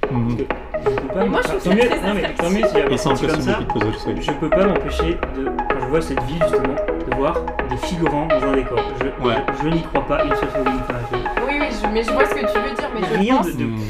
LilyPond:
<<
  \new Staff \with { instrumentName = "Synth pluck" } { \time 4/4 \key dis \phrygian \tempo 4 = 127 gis'16 gis''16 r8 gis''16 r16 dis''16 gis'16 gis'16 dis''16 gis'16 r8. fis'16 gis''16 | gis'16 gis''16 r8 gis''16 r16 dis''16 gis'16 gis'16 dis''16 gis'16 r8. fis'16 gis''16 | gis'16 gis''16 r8 gis''16 r16 dis''16 gis'16 gis'16 dis''16 gis'16 r8. fis'16 gis''16 | gis'16 gis''16 r8 gis''16 r16 dis''16 gis'16 gis'16 dis''16 b'16 r16 gis''16 r16 b'16 gis''16 |
gis'16 gis''16 dis'16 r16 gis''16 r16 dis''16 gis'16 gis'16 dis''16 gis'16 r8. fis'16 gis''16 | gis'16 gis''16 dis'16 r16 gis''16 r16 dis''16 gis'16 gis'16 dis''16 gis'16 r8. fis'16 gis''16 | gis'16 gis''16 dis'16 r16 gis''16 r16 dis''16 gis'16 gis'16 dis''16 gis'16 r8. fis'16 gis''16 | }
  \new Staff \with { instrumentName = "Analog synth bass" } { \clef bass \time 4/4 \key dis \phrygian r8 dis,8 r8 dis,8 r8 cis,8 r8 dis,8 | r8 dis,8 r8 dis,8 r8 cis,8 r8 dis,8 | r8 e,8 r8 e,8 r8 b,,8 r8 e,8 | r8 e,8 r8 e,8 r8 e,8 r8 e,8 |
r8 gis,,8 r8 gis,,8 r8 fis,,8 r8 gis,,8 | r8 gis,,8 r8 gis,,8 r8 fis,,8 r8 gis,,8 | r8 cis,8 r8 cis,8 r8 b,,8 r8 cis,8 | }
  \new DrumStaff \with { instrumentName = "Drums" } \drummode { \time 4/4 <hh bd>8. hh16 <hh bd>8. hh16 <hh bd>8. hh16 <hh bd>8. hh16 | <hh bd>8. hh16 <hh bd>8. hh16 <hh bd>8 bd16 hh16 <hh bd>8. hh16 | <hh bd>8. hh16 <hh bd>8. hh16 <hh bd>8. hh16 <hh bd>8. hh16 | <hh bd>8. hh16 <hh bd>8. hh16 <hh bd>8 bd16 hh16 <hh bd>8. hh16 |
<hh bd>8 hho16 hh16 <hh bd>8 hho16 hh16 <hh bd>8 hho16 hh16 <hh bd>8 hho16 hh16 | <hh bd>8 hho16 hh16 <hh bd>8 hho16 hh16 <hh bd>8 <hho bd>16 hh16 <hh bd>8 hho16 hh16 | <hh bd>8 hho16 hh16 <hh bd>8 hho16 hh16 <hh bd>8 hho16 hh16 <hh bd>8 hho16 hh16 | }
>>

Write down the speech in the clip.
Mhm. que Je peux pas. Mais moi, enfin, je trouve tant ça mieux- très non, mais tant mieux si j'avais Et sans le ressenti comme ça. Je peux pas m'empêcher de, quand je vois cette ville justement, de voir des figurants dans un décor. Je, Ouais. je, je n'y crois pas une seule seconde. Enfin, je, Oui, oui, je- mais je vois ce que tu veux dire. Mais y a je rien pense, de, de Mm.